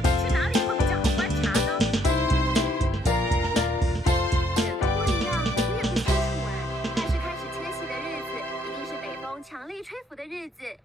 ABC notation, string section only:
X:1
M:4/4
L:1/8
Q:1/4=119
K:C
V:1 name="String section"
z8 | [cc']3 z [_B_b]3 z | [cc']2 z [dd']4 z | [Gec']8- |
[Gec']8 |]